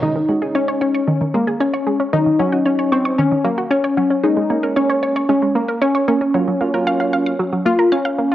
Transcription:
0.02 synth arpeggio sound D#3, synth keys G#3 C#4 D#4, analog polysynth D#4
0.16 synth arpeggio sound D#3
0.29 synth arpeggio sound G#3, synth keys G#3 C#4 F#4
0.42 synth keys G#3 C#4 D#4, synth arpeggio sound G#4
0.55 analog polysynth C#4, synth arpeggio sound C#5
0.68 synth arpeggio sound C#5
0.81 analog polysynth C#4, synth arpeggio sound C#5
0.95 synth arpeggio sound C#5
1.08 synth arpeggio sound D#3
1.21 synth arpeggio sound D#3
1.34 synth arpeggio sound G#3, analog polysynth A#3
1.47 synth arpeggio sound G#4
1.60 analog polysynth C#4, synth arpeggio sound C#5
1.73 synth arpeggio sound C#5
1.87 synth arpeggio sound G#3
2.00 synth arpeggio sound C#4
2.13 synth arpeggio sound D#3, synth keys F#3 C#4 D#4, analog polysynth D#4
2.26 synth arpeggio sound D#3
2.39 synth arpeggio sound F#3, synth keys F#3 C#4 F#4, analog polysynth C#4
2.52 synth keys F#3 C#4 D#4, synth arpeggio sound F#4
2.65 analog polysynth C#4, synth arpeggio sound C#5
2.79 synth arpeggio sound C#5
2.92 analog polysynth C4, synth arpeggio sound C#5
3.05 synth arpeggio sound C#5
3.18 synth arpeggio sound D#3, analog polysynth C#4
3.31 synth arpeggio sound D#3
3.44 synth arpeggio sound F#3, analog polysynth A#3
3.58 synth arpeggio sound F#4
3.71 analog polysynth C#4, synth arpeggio sound C#5
3.84 synth arpeggio sound C#5
3.97 synth arpeggio sound F#3, analog polysynth C#4
4.10 synth arpeggio sound C#4
4.23 synth arpeggio sound G#3, synth keys G#3 A#3 C#4, analog polysynth D#4
4.37 synth arpeggio sound G#3
4.50 synth keys G#3 A#3 C#4, synth arpeggio sound A#3
4.63 synth keys G#3 A#3 C#4, synth arpeggio sound A#4
4.76 analog polysynth C#4, synth arpeggio sound C#5
4.89 synth arpeggio sound C#5
5.03 synth arpeggio sound C#5
5.16 synth arpeggio sound C#5
5.29 synth arpeggio sound G#3, analog polysynth C#4
5.42 synth arpeggio sound G#3
5.55 synth arpeggio sound A#3, analog polysynth A#3
5.68 synth arpeggio sound A#4
5.81 analog polysynth C#4, synth arpeggio sound C#5
5.95 synth arpeggio sound C#5
6.08 synth arpeggio sound A#3, analog polysynth C#4
6.21 synth arpeggio sound C#4
6.34 synth arpeggio sound F#3, synth keys F#3 A#3 F4
6.47 synth arpeggio sound F#3
6.61 synth keys F#3 A#3 F4, synth arpeggio sound A#3
6.74 synth keys F#3 A#3 F4, synth arpeggio sound A#4
6.87 synth arpeggio sound F5
7.00 synth arpeggio sound F5
7.13 synth arpeggio sound F5
7.26 synth arpeggio sound F5
7.39 synth arpeggio sound F#3
7.53 synth arpeggio sound F#3
7.66 synth arpeggio sound A#3, analog polysynth F4
7.79 synth arpeggio sound A#4
7.92 analog polysynth C#4, synth arpeggio sound F5
8.05 synth arpeggio sound F5
8.18 synth arpeggio sound A#3

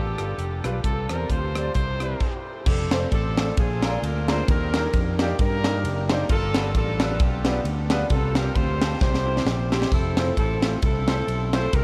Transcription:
Already playing: fingered electric bass A1, horn section B3 D4 F4 G4, trumpet G4
0.18 fingered electric bass G1, grand piano G3 D4 F4 A4, cross-stick, closed hi-hat
0.38 fingered electric bass F1, closed hi-hat
0.64 fingered electric bass B1, grand piano G3 D4 F4 B4, cross-stick, closed hi-hat
0.84 fingered electric bass C2, grand piano C3, horn section C4 F4 A4, trumpet A4, kick, closed hi-hat
1.09 fingered electric bass E2, grand piano G3 C4 F4 C5, trumpet A#4, horn section A#4, cross-stick, closed hi-hat
1.29 fingered electric bass D2, horn section F4 G4 C5, trumpet C5, kick, closed hi-hat
1.55 grand piano G3 C4 F4 D5, cross-stick, closed hi-hat
1.74 fingered electric bass C2, grand piano C3, horn section E4 G4 C5, trumpet C5, kick, closed hi-hat
2.00 grand piano G3 C4 E4 C5, cross-stick, closed hi-hat
2.20 kick, crash
2.66 fingered electric bass F1, horn section C4 D4 A4, kick, crash
2.91 grand piano A3 C4 D4 F4 C5, snare, ride
3.12 fingered electric bass A1, horn section C4 D4 A4, kick, ride
3.38 grand piano A3 C4 D4 F4 A4, snare, ride
3.57 fingered electric bass A#1, grand piano A#2, horn section D4 F4 G#4, kick, ride
3.82 grand piano G#3 A#3 D4 F4 A#4, snare, ride
4.02 fingered electric bass D2, horn section A#4, ride
4.28 grand piano G#3 A#3 D4 F4 A#4, horn section C5, snare, ride
4.48 fingered electric bass D#2, grand piano D#3, horn section D4 G4 A#4, kick, ride
4.74 grand piano G3 A#3 D4 D#4 A#4, snare, ride
4.93 fingered electric bass F2, kick, ride
5.19 grand piano G3 A#3 D4 D#4 G4, snare, ride
5.39 fingered electric bass G2, horn section D4 G4 A#4, kick, ride
5.64 grand piano G3 A#3 D4 D#4 A#4, snare, ride
5.84 fingered electric bass F#1, ride
6.10 grand piano G3 A#3 D4 D#4 C5, snare, ride
6.29 fingered electric bass G1, grand piano G2, horn section D4 F4 A4, kick, ride
6.54 grand piano G3 B3 D4 F4 B4, snare, ride
6.75 fingered electric bass A1, horn section D4 F4 A4, kick, ride
7.00 grand piano G3 B3 D4 F4 B4, snare, ride
7.20 fingered electric bass B1, horn section B3 D4 G4, kick, ride
7.45 grand piano G3 B3 D4 F4 B4, snare, ride
7.64 fingered electric bass D2, ride
7.90 grand piano G3 B3 D4 F4 B4, snare, ride
8.10 fingered electric bass C2, grand piano C3, horn section C4 F4 A4, kick, ride
8.35 grand piano C4 F4 G4, horn section A#4, snare, ride
8.54 fingered electric bass D2, horn section F4 G4 C5, kick, ride
8.81 grand piano C4 F4 A4, snare, ride
9.01 fingered electric bass C2, grand piano C3, horn section E4 G4 C5, kick, snare
9.14 snare
9.26 grand piano C4 E4 G4
9.37 snare
9.45 fingered electric bass A#1, snare
9.72 grand piano C4 E4 G4, snare
9.82 snare
9.92 fingered electric bass F1, horn section C4 E4 A4, kick, splash
10.17 grand piano A3 C4 E4 F4 C5, snare, ride
10.37 fingered electric bass A1, horn section C4 E4 A4, kick, ride
10.62 grand piano A3 C4 E4 F4 C5, snare, ride
10.82 fingered electric bass C2, horn section C4 E4 A4, kick, ride
11.08 grand piano A3 C4 E4 F4 C5, snare, ride
11.27 fingered electric bass B1, ride
11.53 grand piano A3 C4 E4 F4 C5, horn section C5, snare, ride
11.73 fingered electric bass C2, grand piano C3, horn section E4 G4 A#4, kick, ride

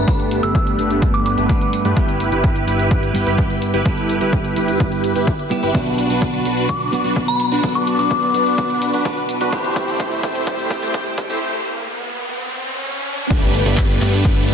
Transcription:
0.07 clean electric guitar G2 A3 B3 D4 A4, supersaw synth A3 B3 D4 G4 B4, kick, closed hi-hat
0.20 closed hi-hat
0.31 open hi-hat
0.43 analog synth bass G1, supersaw synth A3 B3 D4 G4 B4, synth bell E6, closed hi-hat
0.55 kick, closed hi-hat
0.67 closed hi-hat
0.78 analog synth bass G1, supersaw synth A3 B3 D4 G4 B4, open hi-hat
0.91 closed hi-hat
1.02 kick, closed hi-hat
1.14 synth bell D6, closed hi-hat
1.26 synth bell D6, open hi-hat
1.38 analog synth bass G1, supersaw synth A3 B3 D4 G4 B4, closed hi-hat
1.49 clean electric guitar G2 A3 B3 D4 B4, kick, closed hi-hat
1.61 closed hi-hat
1.73 open hi-hat
1.85 analog synth bass G2, supersaw synth A3 B3 D4 G4 B4, closed hi-hat
1.95 analog synth bass G1, clean electric guitar G2 G3 B3 E4 G4, supersaw synth E4 G4 B4, kick, closed hi-hat
2.09 closed hi-hat
2.20 open hi-hat
2.32 analog synth bass G1, supersaw synth E4 G4 B4, closed hi-hat
2.44 kick, closed hi-hat
2.56 closed hi-hat
2.67 analog synth bass G1, supersaw synth E4 G4 B4, open hi-hat
2.79 closed hi-hat
2.91 kick, closed hi-hat
3.03 closed hi-hat
3.13 clean electric guitar G2 G3 B3 E4 G4, open hi-hat
3.27 analog synth bass G1, supersaw synth E4 G4 B4, closed hi-hat
3.38 kick, open hi-hat
3.50 closed hi-hat
3.62 open hi-hat
3.74 analog synth bass G1, supersaw synth E4 G4 B4, closed hi-hat
3.84 analog synth bass G1, clean electric guitar G2 G3 B3 E4 A4, supersaw synth E4 G4 B4, kick, closed hi-hat
3.97 closed hi-hat
4.09 open hi-hat
4.21 analog synth bass G1, supersaw synth E4 G4 B4, closed hi-hat
4.33 kick, closed hi-hat
4.45 closed hi-hat
4.56 analog synth bass G1, supersaw synth E4 G4 B4, open hi-hat
4.68 closed hi-hat
4.80 kick, closed hi-hat
4.92 closed hi-hat
5.04 open hi-hat
5.16 analog synth bass G1, supersaw synth E4 G4 B4, closed hi-hat
5.27 kick, closed hi-hat
5.39 closed hi-hat
5.50 clean electric guitar G3 B3 E4 G4, open hi-hat
5.63 analog synth bass G1, supersaw synth E4 G4 B4, closed hi-hat
5.73 clean electric guitar B2 F#3 B3 D4 F#4, supersaw synth D4 F#4 B4, kick, closed hi-hat, riser, shaker
5.86 closed hi-hat
5.98 open hi-hat, shaker
6.10 analog synth bass B1, supersaw synth D4 F#4 B4, closed hi-hat, shaker
6.22 kick, closed hi-hat, shaker
6.34 closed hi-hat
6.45 analog synth bass B1, supersaw synth D4 F#4 B4, open hi-hat, shaker
6.57 closed hi-hat, shaker
6.69 synth bell D6, kick, closed hi-hat, shaker
6.81 closed hi-hat
6.91 clean electric guitar B2 F#3 B3 D4 F#4, open hi-hat, shaker
7.04 analog synth bass B1, supersaw synth D4 F#4 B4, closed hi-hat, shaker
7.16 kick, open hi-hat, shaker
7.28 synth bell B5, closed hi-hat
7.40 open hi-hat, shaker
7.52 analog synth bass B1, supersaw synth D4 F#4 B4, closed hi-hat, shaker
7.62 analog synth bass B1, clean electric guitar B2 F#3 B3 D4 A4, supersaw synth D4 F#4 B4, kick, closed hi-hat, shaker
7.75 synth bell D6, closed hi-hat
7.87 open hi-hat, shaker
7.99 analog synth bass B1, supersaw synth D4 F#4 B4, synth bell D6, closed hi-hat, shaker
8.11 kick, closed hi-hat, shaker
8.23 closed hi-hat
8.34 analog synth bass B1, supersaw synth D4 F#4 B4, open hi-hat, shaker
8.46 closed hi-hat, shaker
8.58 kick, closed hi-hat, shaker
8.70 closed hi-hat
8.82 open hi-hat, shaker
8.93 analog synth bass B1, supersaw synth D4 F#4 B4, closed hi-hat, shaker
9.05 clean electric guitar B2 F#3 B3 D4 B4, kick, closed hi-hat, shaker
9.17 closed hi-hat
9.29 open hi-hat, shaker
9.41 analog synth bass B1, supersaw synth D4 F#4 B4, closed hi-hat, shaker
9.51 clean electric guitar A2 A3 C4 E4 G4, supersaw synth A3 C4 E4 G4 C5, kick, closed hi-hat, shaker
9.64 closed hi-hat
9.76 kick, open hi-hat, shaker
9.88 analog synth bass A1, supersaw synth A3 C4 E4 G4 C5, closed hi-hat, shaker
10.00 kick, closed hi-hat, shaker
10.12 closed hi-hat
10.23 analog synth bass A1, supersaw synth A3 C4 E4 G4 C5, kick, open hi-hat, shaker
10.35 closed hi-hat, shaker
10.47 kick, closed hi-hat, shaker
10.59 closed hi-hat
10.69 clean electric guitar A2 A3 C4 E4 G4, kick, open hi-hat, shaker
10.82 analog synth bass A1, supersaw synth A3 C4 E4 G4 C5, closed hi-hat, shaker
10.94 kick, open hi-hat, shaker
11.06 closed hi-hat
11.18 kick, open hi-hat, shaker
11.30 analog synth bass A1, supersaw synth A3 C4 E4 G4 C5, closed hi-hat, shaker
13.30 analog synth bass G1, supersaw synth A3 B3 D4 G4 B4, kick, closed hi-hat, crash, impact, shaker
13.42 closed hi-hat
13.54 open hi-hat, shaker
13.66 analog synth bass G1, supersaw synth A3 B3 D4 G4 B4, closed hi-hat, shaker
13.78 kick, clap, closed hi-hat, shaker
13.90 closed hi-hat, shaker
14.01 analog synth bass G1, supersaw synth A3 B3 D4 G4 B4, clap, open hi-hat, shaker
14.13 closed hi-hat, shaker
14.25 kick, closed hi-hat, shaker
14.37 closed hi-hat, shaker
14.49 open hi-hat, shaker

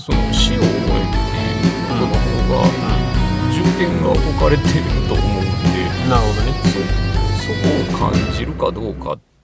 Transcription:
0.11 picked electric bass A1, clean electric guitar A2 E3 A3 C#4 E4, lead electric guitar C#4 C#5, kick, open hi-hat
0.37 picked electric bass A1, clean electric guitar A3 C#4 E4, lead electric guitar E4 E5, kick
0.61 picked electric bass A1, clean electric guitar E3 A3 C#4 E4, snare, open hi-hat
0.87 picked electric bass A1, clean electric guitar A2 E3 A3 C#4 E4, lead electric guitar G#4 G#5, kick
1.12 picked electric bass A1, clean electric guitar E3 A3 C#4 E4, lead electric guitar A4 A5, kick, open hi-hat
1.37 picked electric bass A1, clean electric guitar A2 E3 A3 C#4 E4, lead electric guitar A4 A5
1.63 picked electric bass A1, clean electric guitar E3 A3 C#4 E4, snare, open hi-hat
1.88 picked electric bass C#2, clean electric guitar A3 C#4 E4, lead electric guitar G#4 G#5
2.13 picked electric bass B1, clean electric guitar B2 D#3 F#3 B3 D#4, lead electric guitar F#4 F#5, kick, open hi-hat
2.38 picked electric bass B1, clean electric guitar F#3 B3 D#4, kick
2.53 lead electric guitar F#4 F#5
2.63 picked electric bass B1, clean electric guitar D#3 F#3 B3 D#4, snare, open hi-hat
2.89 picked electric bass B1, clean electric guitar B2 D#3 F#3 B3 D#4, lead electric guitar F#4 F#5, kick
3.14 picked electric bass B1, clean electric guitar D#3 F#3 B3 D#4, lead electric guitar D#4 D#5, kick, open hi-hat
3.38 picked electric bass B1, clean electric guitar B2 D#3 F#3 B3 D#4
3.64 picked electric bass B1, clean electric guitar D#3 F#3 B3 D#4, snare, open hi-hat
3.89 picked electric bass E1, clean electric guitar E3 G#3 B3 E4
4.15 picked electric bass E1, lead electric guitar C#4 C#5, kick, open hi-hat
4.40 picked electric bass E1, lead electric guitar E4 E5, kick
4.64 picked electric bass E1, snare, open hi-hat
4.90 picked electric bass E1, lead electric guitar F#4 F#5, kick
5.14 picked electric bass E1, lead electric guitar G#4 G#5, kick, open hi-hat
5.40 picked electric bass E1, lead electric guitar G#4 G#5
5.64 picked electric bass E1, snare, open hi-hat
5.90 picked electric bass F#1, lead electric guitar G4 G5
6.15 picked electric bass G1, kick, open hi-hat
6.40 picked electric bass G1, lead electric guitar F#4 F#5, kick
6.64 picked electric bass G1, lead electric guitar G4 G5, snare, open hi-hat
6.89 picked electric bass G1, kick
7.14 picked electric bass G1, lead electric guitar A4 A5, kick, open hi-hat
7.38 picked electric bass G1, lead electric guitar B4 B5
7.63 picked electric bass G1, snare, open hi-hat
7.88 picked electric bass G1, snare
8.01 floor tom
8.13 picked electric bass E1, lead electric guitar E5, snare, floor tom, crash

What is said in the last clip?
その死を思えっていうことの方がうん。重点が置かれてると思うんで、なるほどね。そ、そこを感じるかどうかっ